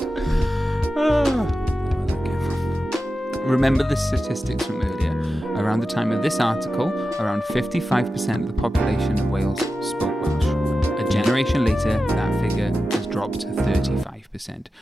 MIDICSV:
0, 0, Header, 1, 7, 480
1, 0, Start_track
1, 0, Tempo, 833333
1, 1200, Time_signature, 4, 2, 24, 8
1, 8084, End_track
2, 0, Start_track
2, 0, Title_t, "Flugelhorn"
2, 0, Program_c, 0, 56
2, 16, Note_on_c, 0, 70, 98
2, 728, Note_off_c, 0, 70, 0
2, 737, Note_on_c, 0, 66, 85
2, 1185, Note_off_c, 0, 66, 0
2, 1215, Note_on_c, 0, 70, 84
2, 1692, Note_on_c, 0, 72, 91
2, 1701, Note_off_c, 0, 70, 0
2, 2172, Note_on_c, 0, 75, 82
2, 2180, Note_off_c, 0, 72, 0
2, 2505, Note_off_c, 0, 75, 0
2, 2654, Note_on_c, 0, 71, 74
2, 3104, Note_off_c, 0, 71, 0
2, 3134, Note_on_c, 0, 70, 76
2, 3337, Note_on_c, 0, 74, 61
2, 3346, Note_off_c, 0, 70, 0
2, 3368, Note_on_c, 0, 75, 92
2, 3377, Note_off_c, 0, 74, 0
2, 3847, Note_on_c, 0, 74, 93
2, 3856, Note_off_c, 0, 75, 0
2, 4804, Note_off_c, 0, 74, 0
2, 5527, Note_on_c, 0, 70, 85
2, 6016, Note_on_c, 0, 72, 96
2, 6024, Note_off_c, 0, 70, 0
2, 6738, Note_on_c, 0, 74, 103
2, 6747, Note_off_c, 0, 72, 0
2, 6870, Note_off_c, 0, 74, 0
2, 6873, Note_on_c, 0, 70, 99
2, 7324, Note_off_c, 0, 70, 0
2, 8084, End_track
3, 0, Start_track
3, 0, Title_t, "Reed electric piano"
3, 0, Program_c, 1, 4
3, 0, Control_c, 1, 64, 127
3, 0, Note_on_c, 1, 60, 61
3, 0, Note_on_c, 1, 62, 46
3, 0, Note_on_c, 1, 65, 52
3, 0, Note_on_c, 1, 66, 47
3, 0, Note_on_c, 1, 70, 83
3, 0, Note_on_c, 1, 72, 64
3, 2, Note_off_c, 1, 60, 0
3, 2, Note_on_c, 1, 60, 62
3, 4, Note_off_c, 1, 62, 0
3, 4, Note_on_c, 1, 62, 55
3, 6, Note_off_c, 1, 65, 0
3, 6, Note_off_c, 1, 66, 0
3, 6, Note_on_c, 1, 65, 52
3, 6, Note_on_c, 1, 66, 53
3, 11, Note_off_c, 1, 70, 0
3, 11, Note_on_c, 1, 70, 67
3, 241, Note_off_c, 1, 60, 0
3, 242, Note_off_c, 1, 62, 0
3, 243, Note_off_c, 1, 65, 0
3, 243, Note_off_c, 1, 66, 0
3, 246, Note_off_c, 1, 70, 0
3, 246, Control_c, 1, 64, 0
3, 249, Note_off_c, 1, 72, 0
3, 352, Control_c, 1, 64, 127
3, 480, Note_on_c, 1, 58, 57
3, 482, Note_on_c, 1, 62, 50
3, 485, Note_on_c, 1, 65, 54
3, 489, Note_on_c, 1, 67, 57
3, 490, Note_on_c, 1, 70, 67
3, 720, Note_off_c, 1, 58, 0
3, 720, Note_on_c, 1, 57, 68
3, 721, Note_off_c, 1, 62, 0
3, 722, Note_off_c, 1, 65, 0
3, 722, Note_on_c, 1, 61, 63
3, 722, Note_on_c, 1, 64, 61
3, 725, Note_off_c, 1, 67, 0
3, 725, Note_off_c, 1, 70, 0
3, 726, Note_on_c, 1, 66, 64
3, 727, Control_c, 1, 64, 0
3, 729, Note_on_c, 1, 68, 73
3, 822, Control_c, 1, 64, 127
3, 1124, Note_off_c, 1, 57, 0
3, 1125, Note_off_c, 1, 61, 0
3, 1125, Note_off_c, 1, 64, 0
3, 1127, Note_off_c, 1, 66, 0
3, 1129, Note_off_c, 1, 68, 0
3, 1201, Note_on_c, 1, 55, 64
3, 1202, Note_on_c, 1, 60, 73
3, 1205, Note_on_c, 1, 63, 72
3, 1208, Control_c, 1, 64, 0
3, 1209, Note_on_c, 1, 65, 80
3, 1209, Note_on_c, 1, 67, 82
3, 1244, Note_off_c, 1, 55, 0
3, 1296, Control_c, 1, 64, 127
3, 1801, Note_off_c, 1, 60, 0
3, 1803, Note_off_c, 1, 63, 0
3, 1805, Note_off_c, 1, 65, 0
3, 1805, Note_off_c, 1, 67, 0
3, 1914, Note_on_c, 1, 56, 63
3, 1918, Note_on_c, 1, 60, 57
3, 1919, Note_on_c, 1, 63, 57
3, 1922, Note_on_c, 1, 65, 54
3, 1927, Note_on_c, 1, 68, 68
3, 2157, Note_off_c, 1, 56, 0
3, 2159, Note_off_c, 1, 60, 0
3, 2160, Note_off_c, 1, 63, 0
3, 2161, Note_off_c, 1, 65, 0
3, 2163, Note_off_c, 1, 68, 0
3, 2168, Control_c, 1, 64, 0
3, 2259, Control_c, 1, 64, 127
3, 2396, Note_on_c, 1, 55, 59
3, 2401, Note_on_c, 1, 59, 57
3, 2403, Note_on_c, 1, 63, 63
3, 2404, Note_on_c, 1, 65, 60
3, 2408, Note_on_c, 1, 68, 54
3, 2446, Note_on_c, 1, 71, 75
3, 2448, Note_off_c, 1, 68, 0
3, 2998, Note_off_c, 1, 55, 0
3, 3001, Note_off_c, 1, 59, 0
3, 3002, Note_off_c, 1, 63, 0
3, 3002, Note_off_c, 1, 65, 0
3, 3024, Note_off_c, 1, 71, 0
3, 3118, Note_on_c, 1, 54, 77
3, 3120, Note_on_c, 1, 60, 68
3, 3123, Note_on_c, 1, 62, 74
3, 3125, Note_on_c, 1, 65, 71
3, 3128, Control_c, 1, 64, 0
3, 3129, Note_on_c, 1, 70, 83
3, 3233, Control_c, 1, 64, 127
3, 3419, Note_off_c, 1, 54, 0
3, 3420, Note_off_c, 1, 60, 0
3, 3422, Note_off_c, 1, 62, 0
3, 3423, Note_off_c, 1, 65, 0
3, 3425, Note_off_c, 1, 70, 0
3, 3501, Note_on_c, 1, 54, 57
3, 3502, Note_on_c, 1, 60, 57
3, 3505, Note_on_c, 1, 62, 53
3, 3508, Note_on_c, 1, 65, 54
3, 3509, Note_on_c, 1, 70, 60
3, 3783, Note_off_c, 1, 54, 0
3, 3784, Note_off_c, 1, 60, 0
3, 3785, Note_off_c, 1, 62, 0
3, 3787, Note_off_c, 1, 65, 0
3, 3787, Note_off_c, 1, 70, 0
3, 3836, Note_on_c, 1, 54, 61
3, 3838, Note_on_c, 1, 60, 58
3, 3842, Note_on_c, 1, 62, 57
3, 3843, Note_on_c, 1, 65, 55
3, 3846, Note_on_c, 1, 70, 68
3, 4078, Note_off_c, 1, 54, 0
3, 4079, Note_off_c, 1, 60, 0
3, 4081, Note_off_c, 1, 62, 0
3, 4081, Note_off_c, 1, 65, 0
3, 4083, Note_off_c, 1, 70, 0
3, 4088, Control_c, 1, 64, 0
3, 4175, Control_c, 1, 64, 127
3, 4319, Note_on_c, 1, 55, 56
3, 4321, Note_on_c, 1, 58, 52
3, 4324, Note_on_c, 1, 62, 52
3, 4327, Note_on_c, 1, 65, 50
3, 4329, Note_on_c, 1, 70, 67
3, 4556, Note_off_c, 1, 55, 0
3, 4560, Note_off_c, 1, 58, 0
3, 4560, Note_off_c, 1, 62, 0
3, 4563, Note_off_c, 1, 65, 0
3, 4563, Note_on_c, 1, 55, 79
3, 4564, Note_on_c, 1, 59, 74
3, 4565, Note_off_c, 1, 70, 0
3, 4567, Control_c, 1, 64, 0
3, 4567, Note_on_c, 1, 62, 74
3, 4570, Note_on_c, 1, 65, 79
3, 4572, Note_on_c, 1, 68, 80
3, 4676, Control_c, 1, 64, 127
3, 4966, Note_off_c, 1, 55, 0
3, 4967, Note_off_c, 1, 59, 0
3, 4968, Note_off_c, 1, 62, 0
3, 4969, Note_off_c, 1, 65, 0
3, 4970, Note_off_c, 1, 68, 0
3, 5038, Note_on_c, 1, 58, 117
3, 5041, Note_on_c, 1, 60, 92
3, 5043, Note_on_c, 1, 62, 100
3, 5044, Note_on_c, 1, 65, 96
3, 5046, Control_c, 1, 64, 0
3, 5047, Note_on_c, 1, 66, 98
3, 5084, Note_on_c, 1, 67, 120
3, 5087, Note_off_c, 1, 66, 0
3, 5164, Control_c, 1, 64, 127
3, 5640, Note_off_c, 1, 58, 0
3, 5641, Note_off_c, 1, 60, 0
3, 5642, Note_off_c, 1, 62, 0
3, 5643, Note_off_c, 1, 65, 0
3, 5663, Note_off_c, 1, 67, 0
3, 5763, Note_on_c, 1, 58, 77
3, 5766, Note_on_c, 1, 62, 66
3, 5767, Note_on_c, 1, 60, 66
3, 5771, Note_on_c, 1, 65, 72
3, 5772, Note_on_c, 1, 66, 57
3, 5810, Note_off_c, 1, 66, 0
3, 5810, Note_on_c, 1, 67, 74
3, 6166, Note_off_c, 1, 58, 0
3, 6167, Note_off_c, 1, 62, 0
3, 6168, Note_off_c, 1, 60, 0
3, 6170, Note_off_c, 1, 65, 0
3, 6190, Note_off_c, 1, 67, 0
3, 6240, Note_on_c, 1, 58, 65
3, 6241, Note_on_c, 1, 60, 59
3, 6246, Note_on_c, 1, 62, 64
3, 6248, Note_on_c, 1, 63, 54
3, 6250, Note_on_c, 1, 70, 78
3, 6285, Note_on_c, 1, 65, 64
3, 6288, Note_off_c, 1, 63, 0
3, 6841, Note_off_c, 1, 58, 0
3, 6841, Note_off_c, 1, 60, 0
3, 6843, Note_off_c, 1, 62, 0
3, 6846, Note_off_c, 1, 70, 0
3, 6863, Note_off_c, 1, 65, 0
3, 6962, Note_on_c, 1, 56, 96
3, 6964, Note_on_c, 1, 60, 79
3, 6964, Note_on_c, 1, 63, 93
3, 6966, Control_c, 1, 64, 0
3, 6967, Note_on_c, 1, 65, 84
3, 6971, Note_on_c, 1, 67, 96
3, 7060, Control_c, 1, 64, 127
3, 7261, Note_off_c, 1, 56, 0
3, 7262, Note_off_c, 1, 60, 0
3, 7262, Note_off_c, 1, 63, 0
3, 7264, Note_off_c, 1, 65, 0
3, 7266, Note_off_c, 1, 67, 0
3, 7336, Note_on_c, 1, 56, 69
3, 7339, Note_on_c, 1, 60, 64
3, 7340, Note_on_c, 1, 63, 63
3, 7343, Note_on_c, 1, 65, 59
3, 7348, Note_on_c, 1, 68, 74
3, 7711, Note_off_c, 1, 56, 0
3, 7712, Note_off_c, 1, 60, 0
3, 7713, Note_off_c, 1, 63, 0
3, 7715, Note_off_c, 1, 65, 0
3, 7717, Note_off_c, 1, 68, 0
3, 7818, Note_on_c, 1, 56, 85
3, 7820, Note_on_c, 1, 60, 83
3, 7823, Note_on_c, 1, 63, 78
3, 7825, Note_on_c, 1, 65, 82
3, 7829, Note_on_c, 1, 70, 97
3, 8084, Note_off_c, 1, 56, 0
3, 8084, Note_off_c, 1, 60, 0
3, 8084, Note_off_c, 1, 63, 0
3, 8084, Note_off_c, 1, 65, 0
3, 8084, Note_off_c, 1, 70, 0
3, 8084, End_track
4, 0, Start_track
4, 0, Title_t, "Tonewheel organ"
4, 0, Program_c, 2, 16
4, 5035, Note_on_c, 2, 48, 66
4, 5035, Note_on_c, 2, 65, 72
4, 5036, Note_on_c, 2, 62, 62
4, 5037, Note_on_c, 2, 58, 62
4, 6938, Note_off_c, 2, 48, 0
4, 6938, Note_off_c, 2, 65, 0
4, 6939, Note_off_c, 2, 58, 0
4, 6939, Note_off_c, 2, 62, 0
4, 6962, Note_on_c, 2, 63, 76
4, 6963, Note_on_c, 2, 56, 70
4, 6963, Note_on_c, 2, 58, 60
4, 8084, Note_off_c, 2, 56, 0
4, 8084, Note_off_c, 2, 58, 0
4, 8084, Note_off_c, 2, 63, 0
4, 8084, End_track
5, 0, Start_track
5, 0, Title_t, "Fretless electric bass"
5, 0, Program_c, 3, 35
5, 151, Note_on_c, 3, 39, 65
5, 234, Note_off_c, 3, 39, 0
5, 245, Note_on_c, 3, 31, 90
5, 455, Note_off_c, 3, 31, 0
5, 630, Note_on_c, 3, 34, 69
5, 732, Note_off_c, 3, 34, 0
5, 732, Note_on_c, 3, 30, 92
5, 939, Note_off_c, 3, 30, 0
5, 972, Note_on_c, 3, 30, 78
5, 1179, Note_off_c, 3, 30, 0
5, 1206, Note_on_c, 3, 29, 97
5, 1628, Note_off_c, 3, 29, 0
5, 2073, Note_on_c, 3, 31, 73
5, 2155, Note_off_c, 3, 31, 0
5, 2165, Note_on_c, 3, 31, 87
5, 2375, Note_off_c, 3, 31, 0
5, 2554, Note_on_c, 3, 35, 60
5, 2636, Note_off_c, 3, 35, 0
5, 2893, Note_on_c, 3, 39, 80
5, 3099, Note_off_c, 3, 39, 0
5, 5047, Note_on_c, 3, 36, 92
5, 5468, Note_off_c, 3, 36, 0
5, 5914, Note_on_c, 3, 38, 97
5, 5996, Note_off_c, 3, 38, 0
5, 6006, Note_on_c, 3, 38, 100
5, 6215, Note_off_c, 3, 38, 0
5, 6393, Note_on_c, 3, 43, 89
5, 6475, Note_off_c, 3, 43, 0
5, 6732, Note_on_c, 3, 29, 85
5, 6939, Note_off_c, 3, 29, 0
5, 6970, Note_on_c, 3, 34, 101
5, 7390, Note_off_c, 3, 34, 0
5, 7832, Note_on_c, 3, 36, 88
5, 7915, Note_off_c, 3, 36, 0
5, 7924, Note_on_c, 3, 36, 99
5, 8084, Note_off_c, 3, 36, 0
5, 8084, End_track
6, 0, Start_track
6, 0, Title_t, "Muted fretless electric bass strokes"
6, 11, Note_on_c, 9, 29, 43
6, 69, Note_off_c, 9, 29, 0
6, 1931, Note_on_c, 9, 29, 43
6, 1989, Note_off_c, 9, 29, 0
6, 5772, Note_on_c, 9, 29, 46
6, 5830, Note_off_c, 9, 29, 0
6, 7691, Note_on_c, 9, 29, 50
6, 7749, Note_off_c, 9, 29, 0
6, 8084, End_track
7, 0, Start_track
7, 0, Title_t, "Drums"
7, 0, Note_on_c, 9, 42, 56
7, 56, Note_off_c, 9, 42, 0
7, 140, Note_on_c, 9, 42, 28
7, 163, Note_on_c, 9, 38, 27
7, 197, Note_off_c, 9, 42, 0
7, 221, Note_off_c, 9, 38, 0
7, 239, Note_on_c, 9, 36, 67
7, 240, Note_on_c, 9, 42, 56
7, 297, Note_off_c, 9, 36, 0
7, 297, Note_off_c, 9, 42, 0
7, 475, Note_on_c, 9, 36, 74
7, 479, Note_on_c, 9, 42, 66
7, 532, Note_off_c, 9, 36, 0
7, 537, Note_off_c, 9, 42, 0
7, 635, Note_on_c, 9, 38, 28
7, 693, Note_off_c, 9, 38, 0
7, 718, Note_on_c, 9, 42, 69
7, 727, Note_on_c, 9, 39, 75
7, 732, Note_on_c, 9, 38, 96
7, 775, Note_off_c, 9, 42, 0
7, 785, Note_off_c, 9, 39, 0
7, 789, Note_off_c, 9, 38, 0
7, 859, Note_on_c, 9, 36, 79
7, 917, Note_off_c, 9, 36, 0
7, 960, Note_on_c, 9, 42, 56
7, 966, Note_on_c, 9, 36, 88
7, 1018, Note_off_c, 9, 42, 0
7, 1024, Note_off_c, 9, 36, 0
7, 1102, Note_on_c, 9, 36, 78
7, 1159, Note_off_c, 9, 36, 0
7, 1200, Note_on_c, 9, 36, 98
7, 1203, Note_on_c, 9, 42, 64
7, 1258, Note_off_c, 9, 36, 0
7, 1261, Note_off_c, 9, 42, 0
7, 1440, Note_on_c, 9, 42, 62
7, 1451, Note_on_c, 9, 38, 30
7, 1497, Note_off_c, 9, 42, 0
7, 1509, Note_off_c, 9, 38, 0
7, 1582, Note_on_c, 9, 42, 28
7, 1640, Note_off_c, 9, 42, 0
7, 1679, Note_on_c, 9, 42, 66
7, 1690, Note_on_c, 9, 39, 73
7, 1694, Note_on_c, 9, 38, 93
7, 1737, Note_off_c, 9, 42, 0
7, 1747, Note_off_c, 9, 39, 0
7, 1752, Note_off_c, 9, 38, 0
7, 1920, Note_on_c, 9, 42, 63
7, 1977, Note_off_c, 9, 42, 0
7, 2061, Note_on_c, 9, 42, 27
7, 2084, Note_on_c, 9, 38, 27
7, 2119, Note_off_c, 9, 42, 0
7, 2142, Note_off_c, 9, 38, 0
7, 2159, Note_on_c, 9, 36, 69
7, 2161, Note_on_c, 9, 42, 57
7, 2217, Note_off_c, 9, 36, 0
7, 2218, Note_off_c, 9, 42, 0
7, 2395, Note_on_c, 9, 36, 81
7, 2400, Note_on_c, 9, 42, 66
7, 2452, Note_off_c, 9, 36, 0
7, 2457, Note_off_c, 9, 42, 0
7, 2549, Note_on_c, 9, 42, 31
7, 2556, Note_on_c, 9, 38, 29
7, 2607, Note_off_c, 9, 42, 0
7, 2614, Note_off_c, 9, 38, 0
7, 2641, Note_on_c, 9, 42, 66
7, 2651, Note_on_c, 9, 39, 74
7, 2655, Note_on_c, 9, 38, 94
7, 2699, Note_off_c, 9, 42, 0
7, 2708, Note_off_c, 9, 39, 0
7, 2713, Note_off_c, 9, 38, 0
7, 2780, Note_on_c, 9, 36, 85
7, 2838, Note_off_c, 9, 36, 0
7, 2881, Note_on_c, 9, 42, 61
7, 2886, Note_on_c, 9, 36, 85
7, 2938, Note_off_c, 9, 42, 0
7, 2944, Note_off_c, 9, 36, 0
7, 3015, Note_on_c, 9, 42, 33
7, 3073, Note_off_c, 9, 42, 0
7, 4094, Note_on_c, 9, 38, 46
7, 4151, Note_off_c, 9, 38, 0
7, 4317, Note_on_c, 9, 48, 64
7, 4375, Note_off_c, 9, 48, 0
7, 4460, Note_on_c, 9, 48, 56
7, 4518, Note_off_c, 9, 48, 0
7, 4560, Note_on_c, 9, 47, 77
7, 4617, Note_off_c, 9, 47, 0
7, 4800, Note_on_c, 9, 43, 90
7, 4857, Note_off_c, 9, 43, 0
7, 4942, Note_on_c, 9, 43, 72
7, 5000, Note_off_c, 9, 43, 0
7, 5040, Note_on_c, 9, 36, 103
7, 5040, Note_on_c, 9, 49, 89
7, 5042, Note_on_c, 9, 82, 67
7, 5098, Note_off_c, 9, 36, 0
7, 5098, Note_off_c, 9, 49, 0
7, 5099, Note_off_c, 9, 82, 0
7, 5180, Note_on_c, 9, 82, 45
7, 5238, Note_off_c, 9, 82, 0
7, 5277, Note_on_c, 9, 82, 46
7, 5281, Note_on_c, 9, 42, 76
7, 5335, Note_off_c, 9, 82, 0
7, 5339, Note_off_c, 9, 42, 0
7, 5414, Note_on_c, 9, 82, 42
7, 5423, Note_on_c, 9, 42, 33
7, 5472, Note_off_c, 9, 82, 0
7, 5481, Note_off_c, 9, 42, 0
7, 5517, Note_on_c, 9, 26, 65
7, 5517, Note_on_c, 9, 82, 59
7, 5521, Note_on_c, 9, 42, 78
7, 5531, Note_on_c, 9, 39, 87
7, 5536, Note_on_c, 9, 38, 103
7, 5575, Note_off_c, 9, 26, 0
7, 5575, Note_off_c, 9, 82, 0
7, 5578, Note_off_c, 9, 42, 0
7, 5589, Note_off_c, 9, 39, 0
7, 5593, Note_off_c, 9, 38, 0
7, 5659, Note_on_c, 9, 82, 42
7, 5717, Note_off_c, 9, 82, 0
7, 5759, Note_on_c, 9, 42, 68
7, 5761, Note_on_c, 9, 82, 54
7, 5817, Note_off_c, 9, 42, 0
7, 5819, Note_off_c, 9, 82, 0
7, 5899, Note_on_c, 9, 82, 43
7, 5900, Note_on_c, 9, 42, 32
7, 5924, Note_on_c, 9, 38, 30
7, 5956, Note_off_c, 9, 82, 0
7, 5958, Note_off_c, 9, 42, 0
7, 5981, Note_off_c, 9, 38, 0
7, 5995, Note_on_c, 9, 82, 70
7, 6000, Note_on_c, 9, 36, 80
7, 6001, Note_on_c, 9, 42, 68
7, 6052, Note_off_c, 9, 82, 0
7, 6057, Note_off_c, 9, 36, 0
7, 6059, Note_off_c, 9, 42, 0
7, 6138, Note_on_c, 9, 82, 45
7, 6196, Note_off_c, 9, 82, 0
7, 6235, Note_on_c, 9, 36, 91
7, 6241, Note_on_c, 9, 42, 82
7, 6293, Note_off_c, 9, 36, 0
7, 6299, Note_off_c, 9, 42, 0
7, 6371, Note_on_c, 9, 82, 41
7, 6390, Note_on_c, 9, 42, 37
7, 6397, Note_on_c, 9, 38, 37
7, 6429, Note_off_c, 9, 82, 0
7, 6447, Note_off_c, 9, 42, 0
7, 6455, Note_off_c, 9, 38, 0
7, 6475, Note_on_c, 9, 26, 79
7, 6475, Note_on_c, 9, 82, 82
7, 6481, Note_on_c, 9, 42, 80
7, 6490, Note_on_c, 9, 39, 85
7, 6495, Note_on_c, 9, 38, 112
7, 6533, Note_off_c, 9, 26, 0
7, 6533, Note_off_c, 9, 82, 0
7, 6538, Note_off_c, 9, 42, 0
7, 6548, Note_off_c, 9, 39, 0
7, 6552, Note_off_c, 9, 38, 0
7, 6619, Note_on_c, 9, 36, 94
7, 6619, Note_on_c, 9, 82, 42
7, 6677, Note_off_c, 9, 36, 0
7, 6677, Note_off_c, 9, 82, 0
7, 6719, Note_on_c, 9, 42, 69
7, 6725, Note_on_c, 9, 36, 99
7, 6777, Note_off_c, 9, 42, 0
7, 6783, Note_off_c, 9, 36, 0
7, 6853, Note_on_c, 9, 42, 35
7, 6857, Note_on_c, 9, 82, 50
7, 6910, Note_off_c, 9, 42, 0
7, 6914, Note_off_c, 9, 82, 0
7, 6958, Note_on_c, 9, 82, 68
7, 6963, Note_on_c, 9, 42, 73
7, 7015, Note_off_c, 9, 82, 0
7, 7020, Note_off_c, 9, 42, 0
7, 7099, Note_on_c, 9, 82, 45
7, 7156, Note_off_c, 9, 82, 0
7, 7196, Note_on_c, 9, 82, 44
7, 7198, Note_on_c, 9, 42, 79
7, 7210, Note_on_c, 9, 38, 35
7, 7253, Note_off_c, 9, 82, 0
7, 7256, Note_off_c, 9, 42, 0
7, 7268, Note_off_c, 9, 38, 0
7, 7335, Note_on_c, 9, 82, 40
7, 7340, Note_on_c, 9, 42, 35
7, 7393, Note_off_c, 9, 82, 0
7, 7398, Note_off_c, 9, 42, 0
7, 7435, Note_on_c, 9, 26, 67
7, 7435, Note_on_c, 9, 82, 69
7, 7438, Note_on_c, 9, 42, 76
7, 7449, Note_on_c, 9, 39, 84
7, 7453, Note_on_c, 9, 38, 106
7, 7493, Note_off_c, 9, 26, 0
7, 7493, Note_off_c, 9, 82, 0
7, 7496, Note_off_c, 9, 42, 0
7, 7506, Note_off_c, 9, 39, 0
7, 7511, Note_off_c, 9, 38, 0
7, 7576, Note_on_c, 9, 82, 45
7, 7634, Note_off_c, 9, 82, 0
7, 7677, Note_on_c, 9, 42, 66
7, 7680, Note_on_c, 9, 82, 55
7, 7734, Note_off_c, 9, 42, 0
7, 7738, Note_off_c, 9, 82, 0
7, 7817, Note_on_c, 9, 42, 35
7, 7823, Note_on_c, 9, 82, 41
7, 7841, Note_on_c, 9, 38, 28
7, 7875, Note_off_c, 9, 42, 0
7, 7880, Note_off_c, 9, 82, 0
7, 7898, Note_off_c, 9, 38, 0
7, 7917, Note_on_c, 9, 42, 72
7, 7917, Note_on_c, 9, 82, 72
7, 7919, Note_on_c, 9, 36, 74
7, 7975, Note_off_c, 9, 42, 0
7, 7975, Note_off_c, 9, 82, 0
7, 7976, Note_off_c, 9, 36, 0
7, 8059, Note_on_c, 9, 82, 46
7, 8084, Note_off_c, 9, 82, 0
7, 8084, End_track
0, 0, End_of_file